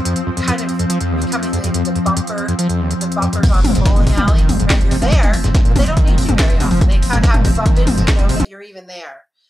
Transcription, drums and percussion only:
0.05 closed hi-hat medium
0.16 closed hi-hat medium
0.37 closed hi-hat medium
0.48 closed hi-hat medium
0.58 closed hi-hat medium
0.69 closed hi-hat soft
0.79 closed hi-hat medium
0.90 closed hi-hat medium
1.01 closed hi-hat soft
1.22 closed hi-hat soft
1.32 closed hi-hat medium
1.43 closed hi-hat soft
1.53 closed hi-hat medium
1.64 closed hi-hat medium
1.74 closed hi-hat medium
1.85 closed hi-hat medium
1.96 closed hi-hat soft
2.06 closed hi-hat soft
2.17 closed hi-hat medium
2.27 closed hi-hat soft
2.38 closed hi-hat soft
2.48 closed hi-hat soft
2.59 closed hi-hat medium
2.69 closed hi-hat soft
2.91 closed hi-hat soft
3.01 closed hi-hat medium
3.12 closed hi-hat soft
3.22 closed hi-hat soft
3.33 closed hi-hat medium
3.43 kick loud
3.43 closed hi-hat medium
3.43 mid tom medium
3.43 crash loud
3.54 closed hi-hat medium
3.64 closed hi-hat medium
3.64 open hi-hat loud
3.64 mid tom loud
3.75 closed hi-hat soft
3.75 closed hi-hat medium
3.85 kick loud
3.85 snare loud
3.85 closed hi-hat medium
3.96 closed hi-hat medium
3.96 mid tom medium
4.07 kick medium
4.07 closed hi-hat medium
4.07 open hi-hat loud
4.17 closed hi-hat soft
4.17 mid tom medium
4.28 kick loud
4.28 closed hi-hat medium
4.38 closed hi-hat soft
4.38 closed hi-hat medium
4.49 closed hi-hat medium
4.49 open hi-hat loud
4.49 mid tom medium
4.60 closed hi-hat medium
4.70 kick loud
4.70 snare loud
4.70 closed hi-hat medium
4.70 mid tom medium
4.81 closed hi-hat medium
4.91 closed hi-hat medium
4.91 open hi-hat loud
5.02 closed hi-hat medium
5.02 mid tom medium
5.12 kick loud
5.12 closed hi-hat medium
5.23 snare soft
5.23 closed hi-hat medium
5.23 mid tom medium
5.33 closed hi-hat medium
5.33 open hi-hat loud
5.44 snare soft
5.44 closed hi-hat medium
5.55 kick loud
5.55 snare loud
5.55 closed hi-hat medium
5.55 mid tom medium
5.65 closed hi-hat medium
5.76 kick medium
5.76 closed hi-hat medium
5.76 open hi-hat loud
5.76 mid tom medium
5.86 closed hi-hat medium
5.86 closed hi-hat soft
5.97 kick loud
5.97 closed hi-hat medium
6.07 closed hi-hat medium
6.07 mid tom medium
6.18 closed hi-hat medium
6.18 open hi-hat loud
6.29 closed hi-hat medium
6.29 mid tom medium
6.39 kick loud
6.39 snare loud
6.39 closed hi-hat medium
6.39 open hi-hat medium
6.50 closed hi-hat medium
6.60 closed hi-hat medium
6.60 open hi-hat loud
6.60 mid tom medium
6.71 closed hi-hat soft
6.71 open hi-hat medium
6.81 kick loud
6.81 closed hi-hat medium
6.81 mid tom medium
6.92 closed hi-hat medium
7.02 closed hi-hat medium
7.02 open hi-hat loud
7.13 closed hi-hat medium
7.13 closed hi-hat soft
7.13 mid tom medium
7.24 kick loud
7.24 snare loud
7.24 closed hi-hat medium
7.34 closed hi-hat medium
7.34 mid tom medium
7.45 kick medium
7.45 closed hi-hat medium
7.45 open hi-hat loud
7.55 closed hi-hat medium
7.66 kick loud
7.66 closed hi-hat medium
7.66 mid tom medium
7.76 closed hi-hat medium
7.76 closed hi-hat soft
7.87 closed hi-hat medium
7.87 open hi-hat loud
7.87 mid tom medium
7.98 closed hi-hat medium
8.08 kick loud
8.08 snare loud
8.08 closed hi-hat medium
8.19 closed hi-hat medium
8.19 mid tom medium
8.29 closed hi-hat medium
8.29 open hi-hat loud
8.40 closed hi-hat medium
8.40 mid tom medium

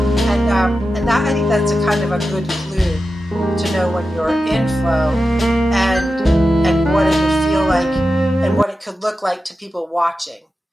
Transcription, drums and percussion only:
0.17 snare soft
0.17 hi-hat pedal soft
1.03 brush sweep soft
1.90 snare soft
1.90 hi-hat pedal soft
2.20 snare soft
2.49 snare medium
2.78 brush sweep soft
2.78 kick medium
2.78 snare soft
2.78 ride medium
3.65 snare soft
3.65 hi-hat pedal soft
4.53 brush sweep soft
5.39 snare soft
5.39 hi-hat pedal soft
6.25 brush sweep soft
6.25 snare soft
7.11 snare soft
7.11 hi-hat pedal soft
7.97 brush sweep soft

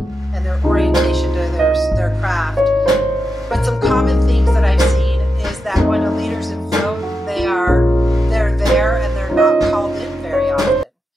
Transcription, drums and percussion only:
0.94 brush sweep soft
0.94 snare soft
0.94 hi-hat pedal soft
1.91 brush sweep soft
2.87 brush sweep soft
2.87 snare soft
2.87 hi-hat pedal soft
3.83 brush sweep soft
4.79 brush sweep soft
4.79 snare soft
4.79 hi-hat pedal soft
5.43 snare soft
5.75 brush sweep soft
5.75 snare soft
6.72 brush sweep soft
6.72 snare soft
6.72 hi-hat pedal soft
7.69 brush sweep soft
8.65 brush sweep soft
8.65 snare soft
8.65 hi-hat pedal soft
9.60 brush sweep soft
9.60 snare soft
10.58 brush sweep soft
10.58 snare soft
10.58 hi-hat pedal soft

